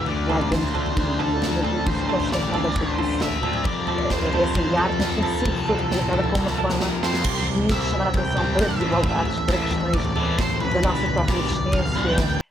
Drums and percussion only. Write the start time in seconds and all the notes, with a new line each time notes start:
0.06 floor tom
0.30 floor tom
0.41 floor tom
0.52 kick, snare
0.64 floor tom
0.75 floor tom
0.86 floor tom
0.97 kick, floor tom
1.20 floor tom
1.42 snare, floor tom
1.64 floor tom
1.87 kick, floor tom
2.20 floor tom
2.32 snare
2.43 floor tom, mid tom
2.54 floor tom, mid tom
2.64 floor tom
2.76 kick, floor tom
2.98 floor tom
3.20 snare, floor tom
3.43 floor tom, mid tom
3.53 mid tom
3.64 kick, floor tom
3.87 floor tom
3.98 floor tom
4.10 kick, snare
4.21 floor tom
4.33 floor tom
4.44 floor tom
4.55 kick, floor tom
4.78 floor tom
5.00 snare, floor tom
5.23 floor tom
5.45 kick, floor tom
5.79 floor tom
5.91 snare
6.02 floor tom, mid tom
6.13 floor tom, mid tom
6.24 floor tom
6.35 kick, snare
6.47 snare
6.70 snare
6.80 snare
7.03 snare
7.14 snare
7.24 kick, floor tom, crash
7.47 floor tom
7.58 floor tom
7.69 kick, snare, mid tom
7.91 floor tom
8.14 kick, floor tom
8.37 floor tom, mid tom
8.59 kick, snare
8.70 floor tom
8.81 floor tom, mid tom
8.92 mid tom
9.03 kick, floor tom
9.25 floor tom
9.38 floor tom
9.48 kick, snare, mid tom
9.71 floor tom
9.93 kick, floor tom
10.05 floor tom
10.16 floor tom, mid tom
10.39 kick, snare
10.50 floor tom
10.60 floor tom, mid tom
10.71 mid tom
10.83 kick, floor tom
11.06 floor tom
11.18 floor tom
11.28 kick, snare, mid tom
11.50 floor tom
11.72 kick, floor tom
11.95 floor tom, mid tom
12.18 kick, snare
12.30 floor tom